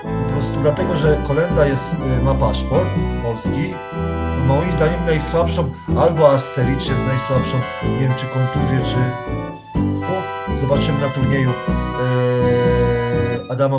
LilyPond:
<<
  \new Staff \with { instrumentName = "Violin section" } { \time 4/4 \key e \minor \tempo 4 = 124 a''2 b''2 | c'''2 a''2 | g''2 b''8 a''8 g''8 b''8 | fis''4 g''4 a''2 |
a''4 c'''4 b''4 a''4 | b''2 c'''2 | b''2. dis'''4 | }
  \new Staff \with { instrumentName = "Bandoneon" } { \time 4/4 \key e \minor << { a'8 b'8 c''8 d''4 d''4 e''8 | fis''16. a''32 g''8 a''8 fis''4 dis''16 e''16 fis''8 e''8~ | e''2. r4 | r8 e''4 g''8 a''8 b''8 a''8 fis''8~ |
fis''8 e''4 d''2 r8 | r8 e''4 fis''8 g''8 a''8 e''8 dis''8~ | dis''8 fis''4 b''2 r8 | } \\ { <c' e'>4. <g' b'>4 <g' b'>4. | d''4. <b' dis''>2 <g' b'>8~ | <g' b'>2. r4 | r8 <g' b'>4. <cis'' e''>4. c''8~ |
c''8 <g' c''>4 fis'2 r8 | r8 <g' b'>4. <c'' e''>4. <fis' b'>8~ | <fis' b'>8 <b' dis''>4 <dis'' fis''>2 r8 | } >> }
  \new Staff \with { instrumentName = "String section" } { \time 4/4 \key e \minor <c' e' a'>4. <c' e' a'>8 <b d' g'>8 r8 <b d' g'>8 r8 | <c' d' e'>4. <c' d' e'>8 <b dis' fis'>8 r8 <b dis' fis'>8 r8 | <b e' g'>4. <b e' g'>4. <b e' g'>8 r8 | <g e' fis'>8 r4 <g e' fis'>8 <a cis' g'>8 r8 <a cis' g'>8 r8 |
<a c' g'>8 r4 <a c' g'>8 <c' d' fis'>8 r8 <c' d' fis'>8 r8 | <b d' g'>8 r4 <b d' g'>8 <a c' g'>8 r8 <a c' g'>8 r8 | <b dis' fis'>8 r4 <b dis' fis'>8 <b dis' fis'>8 r8 <b dis' fis'>8 r8 | }
  \new Staff \with { instrumentName = "Grand piano" } { \clef bass \time 4/4 \key e \minor <a,, a, e a c' a'>4. <e,, e, e a c' a'>8 <b,, b, d g b g'>8 r8 <b,, b, d g b g'>8 r32 a,,32 ais,,32 b,,32 | <c, c d g c' e'>4. <g,, g, d g c' e'>8 <b,, b, dis fis b fis'>8 r8 <fis,, fis, dis fis b fis'>8 r8 | <e, e g b g'>4. <b,, b, e g b g'>4. <e, e g b g'>8 r8 | <e, e g b fis'>8 r4 <b,, b, e g b fis'>8 <a,, a, e a cis' g'>8 r8 <e,, e, e a cis' g'>8 r8 |
<a,, a, e a c' g'>8 r4 <e,, e, e a c' g'>8 <a,, a, d a c' fis'>8 r8 <a,, a, d a c' fis'>8 r8 | <g,, g, d g b g'>8 r4 <d, d g b g'>8 <a,, a, e a c' g'>8 r8 <e,, e, e a c' g'>8 r8 | <b,, b, dis fis b fis'>8 r4 <fis,, fis, dis fis b fis'>8 <b,, b, dis fis b fis'>8 r8 <fis,, fis, dis fis b fis'>8 r8 | }
  \new Staff \with { instrumentName = "Double bass" } { \clef bass \time 4/4 \key e \minor a,,4. e,,8 b,,8 r8 b,,8 ais,,8 | c,4. g,,8 b,,8 r8 fis,,8 r8 | e,4. b,,4. e,8 r8 | e,8 r4 b,,8 a,,8 r8 e,,8 r8 |
a,,8 r4 e,,8 a,,8 r8 a,,8 r8 | g,,8 r4 d,8 a,,8 r8 e,,8 r8 | b,,8 r4 fis,,8 b,,8 r8 fis,,8 r8 | }
>>